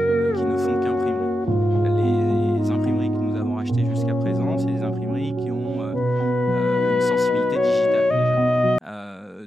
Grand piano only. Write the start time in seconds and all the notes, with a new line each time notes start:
Already playing: F#2 C#3 F#3 A#3 C#4
0.08 A#3
0.36 C#4
0.64 A#3
0.92 C#4
1.19 A#3
1.48 G#2
1.75 G#3
2.03 B3
2.30 G#3
2.59 F4
2.86 B3
3.14 F4
3.42 B3
3.69 A#2
3.97 A#3
4.25 F#3
4.54 C#4
4.81 F#4
5.09 C#4
5.37 F#4
5.65 C#4
5.93 B2
6.20 B3
6.47 F#3
6.75 D#4
7.02 F#4
7.29 D#4
7.56 F#4
7.84 D#4
8.10 B2
8.37 B3
8.64 F#3